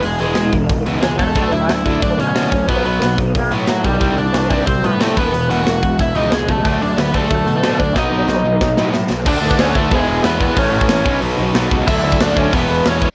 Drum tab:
CC |----------------|----------------|----------------|----------------|
HH |o-o-o-o-o-o-o-o-|o-o-o-o-o-o-o-o-|o-o-o-o-o-o-o-o-|o-o-o-o-o-o-o-o-|
SD |----o-------o---|----o-------o---|----o-------o---|----o-------o---|
BD |------o-o-----o-|o-----o-o-----o-|o-----o-o-----o-|o-----o-o-----o-|

CC |----------------|----------------|----------------|x---------------|
HH |o-o-o-o-o-o-o-o-|o-o-o-o-o-o-o-o-|----------------|----o---o---o---|
SD |----o-------o---|----o-------o---|o---o---o-o-o-o-|----o-------o---|
BD |------o-o-----o-|o-----o-o-----o-|o-------o-------|o--o--o-o-----o-|

CC |----------------|x---------------|
HH |o---o---o---o---|----o---o---o---|
SD |----o-------o---|----o-------o---|
BD |o--o--o-------o-|o--o--o-o-----o-|